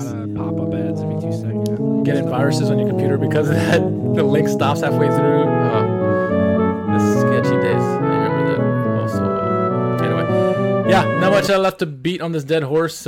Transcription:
0.09 1.23 G#2 medium
0.36 0.95 E3 medium
0.93 1.21 D#3 medium
1.21 1.78 A2 medium
1.21 1.34 E3 medium
1.50 1.77 G#3 medium
1.78 2.14 C#3 medium
1.78 2.05 A3 medium
2.06 2.33 E3 medium
2.34 2.86 B2 medium
2.34 2.61 D#3 medium
2.62 2.91 G#3 medium
2.90 3.45 A2 medium
2.90 3.17 F#3 medium
3.18 3.45 D#3 medium
3.46 4.02 G#2 medium
3.46 3.74 E3 medium
3.75 3.87 F#3 medium
4.03 4.15 B2 medium
4.03 4.58 G#3 medium
4.31 4.59 C#3 medium
4.59 4.72 A2 medium
4.59 5.70 E3 medium
4.87 5.16 B2 medium
4.87 5.40 A4 medium
5.16 5.44 C#3 medium
5.44 5.72 B2 medium
5.44 5.71 G#4 medium
5.72 6.00 A2 medium
5.72 6.28 F#3 medium
5.72 5.85 A4 medium
6.00 6.13 G#2 medium
6.00 6.31 C#5 medium
6.29 6.56 F#2 medium
6.29 6.65 A3 medium
6.29 6.57 D5 medium
6.57 6.70 F#2 medium
6.57 6.70 A4 medium
6.85 7.13 G#2 medium
6.85 7.38 G#3 medium
6.85 7.14 G#4 medium
7.13 7.42 B2 medium
7.13 7.43 C#5 medium
7.42 7.55 C#3 medium
7.42 7.98 F#3 medium
7.42 7.73 B4 medium
7.71 7.83 B2 medium
7.71 8.00 G#4 medium
7.99 8.27 C#3 medium
7.99 8.55 E3 medium
7.99 8.30 A4 loud
8.28 8.55 C#3 medium
8.28 8.56 B4 medium
8.56 8.84 B2 medium
8.56 8.69 G#3 medium
8.56 9.12 C#5 medium
8.84 9.12 A2 medium
8.84 8.97 A3 medium
9.13 9.26 G2 medium
9.13 9.39 G3 medium
9.13 9.67 B4 medium
9.13 9.66 E5 medium
9.41 9.70 A2 medium
9.41 9.97 F#3 medium
9.70 10.26 B2 medium
9.70 9.98 A4 medium
9.70 10.82 D5 medium
9.98 10.26 E3 medium
9.98 10.12 G4 medium
10.27 10.40 A2 medium
10.27 10.55 F#3 medium
10.27 10.84 D5 medium
10.55 10.84 B2 medium
10.55 10.84 G3 medium
10.84 11.14 A2 medium
10.84 10.97 A3 medium
10.84 11.40 C#5 medium
10.84 11.41 C#5 medium
11.13 11.40 C#3 medium
11.13 11.41 E3 medium
11.41 11.48 D3 medium
11.41 11.48 F#3 medium
11.41 11.48 A4 medium
11.41 11.48 D5 medium

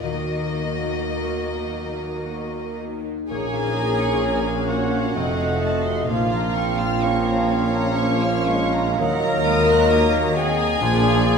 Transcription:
0.00 3.07 D#2 soft
0.00 3.34 D#3 soft
0.00 3.07 D#3 soft
0.00 3.06 F#3 soft
0.00 2.99 A#3 soft
0.00 3.06 A#3 soft
0.00 2.95 A#3 soft
0.00 3.07 D#4 soft
0.00 2.95 F#4 soft
0.00 2.99 F#4 soft
0.00 3.07 A#4 soft
0.00 3.38 A#4 soft
0.00 2.76 D#5 medium
0.59 2.79 D#4 soft
1.16 2.25 F#4 soft
1.71 3.34 D#5 soft
2.26 3.34 F#4 soft
2.80 3.34 D#4 soft
3.29 5.12 A#1 medium
3.29 5.18 A#1 medium
3.29 5.20 A#2 soft
3.29 5.12 A#2 soft
3.29 5.12 A#3 medium
3.29 5.17 A#3 medium
3.29 5.12 C#4 soft
3.29 4.25 D#4 medium
3.29 4.66 G#4 medium
3.29 5.12 C#5 medium
3.29 3.51 C#5 medium
3.29 5.12 C#5 soft
3.29 4.67 G#5 medium
3.53 6.32 F3 soft
3.53 3.77 F5 soft
3.76 5.19 A#3 soft
3.76 4.00 A#5 soft
4.00 4.46 C#4 soft
4.00 4.24 C#6 soft
4.23 5.19 C#4 soft
4.23 5.20 A#4 soft
4.23 4.47 A#5 soft
4.47 5.20 C#4 soft
4.47 4.70 F5 soft
4.69 6.08 F#4 medium
4.69 4.93 C#5 soft
4.69 5.20 C#5 soft
4.69 6.09 F#5 soft
4.93 5.16 F5 soft
4.93 5.20 A#5 soft
5.15 6.09 F1 medium
5.15 6.13 F2 medium
5.15 6.09 F2 medium
5.15 6.08 A3 soft
5.15 6.10 A3 medium
5.15 5.61 C4 medium
5.15 6.10 C4 medium
5.15 6.08 D#5 medium
5.15 6.09 D#5 medium
5.15 5.38 D#5 medium
5.39 6.13 C3 soft
5.39 5.62 F5 soft
5.62 6.11 A3 medium
5.62 6.12 C4 soft
5.62 5.86 A5 soft
5.85 6.13 D#4 soft
5.85 6.09 C6 soft
6.07 9.00 A#1 medium
6.07 8.95 A#1 medium
6.07 8.95 A#2 medium
6.07 9.03 A#2 soft
6.07 8.95 F3 medium
6.07 8.99 F3 soft
6.07 11.37 A#3 medium
6.07 6.57 A#3 medium
6.07 7.01 F4 medium
6.07 6.30 F5 medium
6.07 9.88 F5 medium
6.07 7.02 F5 medium
6.07 8.95 F5 soft
6.31 9.03 F3 soft
6.31 6.55 A#5 soft
6.54 8.72 A#3 soft
6.54 7.99 C4 medium
6.54 6.79 C#6 soft
6.79 7.03 F6 soft
7.03 8.99 C#4 medium
7.03 8.21 A#4 soft
7.03 8.99 C#5 medium
7.03 7.27 C#6 medium
7.27 8.47 F4 medium
7.27 7.51 A#5 soft
7.50 7.74 F5 soft
7.50 7.97 F5 soft
7.74 7.97 A#5 medium
7.74 10.57 A#5 soft
7.97 8.46 A#3 medium
7.97 9.03 F5 medium
7.97 8.21 C#6 medium
8.21 9.91 A#4 soft
8.21 8.47 F6 soft
8.46 9.01 G#3 medium
8.46 9.03 F4 medium
8.46 8.73 C#6 medium
8.73 9.46 A#3 soft
8.73 8.99 A#5 medium
8.98 10.81 D#2 medium
8.98 10.65 D#2 medium
8.98 10.81 D#3 medium
8.98 10.85 D#3 medium
8.98 10.53 F#3 medium
8.98 10.65 F#3 medium
8.98 9.47 F#3 medium
8.98 10.36 A#4 loud
8.98 10.81 D#5 medium
8.98 9.23 F#5 medium
8.98 10.37 A#5 medium
9.23 10.85 D#4 soft
9.23 9.47 A#5 medium
9.46 9.93 G#3 medium
9.46 11.37 A#3 soft
9.46 9.70 D#6 medium
9.70 10.13 F#4 soft
9.70 9.93 F#6 medium
9.91 10.38 A#3 medium
9.91 11.37 A#4 soft
9.91 10.51 D#5 medium
9.91 10.14 D#6 medium
10.14 10.85 F#4 medium
10.14 10.36 A#5 medium
10.36 10.82 C4 medium
10.36 11.37 G#4 loud
10.36 10.59 F#5 medium
10.36 10.85 F#5 medium
10.36 11.37 G#5 medium
10.58 10.81 A#5 medium
10.58 11.37 A#5 soft
10.80 11.37 A#1 medium
10.80 11.37 A#2 medium
10.80 11.37 F3 medium
10.80 11.27 D4 medium
10.80 11.01 D5 medium
10.80 11.37 D5 medium
11.02 11.37 F3 soft
11.02 11.25 F5 medium
11.24 11.37 A#3 medium
11.24 11.37 D4 medium
11.24 11.37 G#5 medium

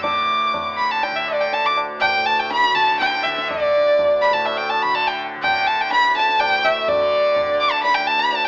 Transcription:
0.00 1.64 D2 medium
0.00 0.02 A2 medium
0.00 2.18 A2 medium
0.00 0.56 D3 medium
0.00 0.74 D6 medium
0.00 tabla tin loud
0.00 tabla ge loud
0.54 1.11 D3 medium
0.54 tabla tin medium
0.54 tabla ge medium
0.77 0.92 B5 medium
0.91 1.05 A5 medium
1.03 1.18 G5 medium
1.03 tabla tin medium
1.11 2.72 D3 medium
1.16 1.31 E5 medium
1.28 1.43 D5 medium
1.28 tabla na medium
1.41 1.55 G5 medium
1.53 1.67 A5 loud
1.53 tabla tin medium
1.64 3.77 D2 medium
1.64 1.77 D6 medium
1.77 tabla na medium
2.00 2.27 G5 loud
2.00 tabla na medium
2.00 tabla ge medium
2.18 4.30 A2 medium
2.26 2.40 A5 loud
2.39 2.51 G5 medium
2.51 2.76 B5 loud
2.51 tabla te medium
2.64 tabla te medium
2.73 3.26 D3 medium
2.73 2.99 A5 loud
2.73 tabla ke medium
2.88 tabla te medium
2.99 3.25 G5 loud
2.99 tabla te medium
3.13 tabla te medium
3.23 4.84 D3 medium
3.23 3.50 E5 medium
3.23 tabla ke medium
3.38 tabla te medium
3.48 4.23 D5 loud
3.48 tabla tin loud
3.48 tabla ge loud
3.77 5.88 D2 medium
3.99 tabla tin medium
3.99 tabla ge medium
4.21 4.35 B5 loud
4.21 tabla na medium
4.30 6.41 A2 medium
4.30 4.47 A5 medium
4.35 tabla ke medium
4.45 4.59 E5 medium
4.45 tabla tin medium
4.57 4.71 G5 medium
4.69 4.84 A5 medium
4.69 tabla na medium
4.82 5.37 D3 medium
4.82 4.96 B5 loud
4.95 5.09 A5 loud
4.95 tabla tin medium
5.07 5.19 G5 medium
5.37 6.94 D3 medium
5.42 5.68 G5 loud
5.42 tabla na medium
5.42 tabla ge medium
5.67 5.82 A5 medium
5.81 5.91 G5 medium
5.89 7.97 D2 medium
5.89 6.14 B5 loud
5.89 tabla te medium
6.04 tabla te medium
6.16 6.41 A5 loud
6.16 tabla ke medium
6.29 tabla te medium
6.40 8.48 A2 medium
6.40 6.66 G5 loud
6.40 tabla na loud
6.40 tabla ge medium
6.64 6.90 E5 loud
6.64 tabla te medium
6.88 7.61 D5 loud
6.88 tabla tin loud
6.88 tabla ge loud
6.94 7.46 D3 medium
7.36 tabla tin medium
7.36 tabla ge medium
7.46 8.48 D3 medium
7.60 7.73 D6 loud
7.71 7.82 A5 loud
7.83 7.95 B5 loud
7.83 tabla tin medium
7.94 8.48 D2 medium
7.94 8.08 G5 loud
8.07 8.21 A5 loud
8.19 8.32 B5 loud
8.31 8.46 A5 loud
8.31 tabla tin medium
8.44 8.48 G5 medium

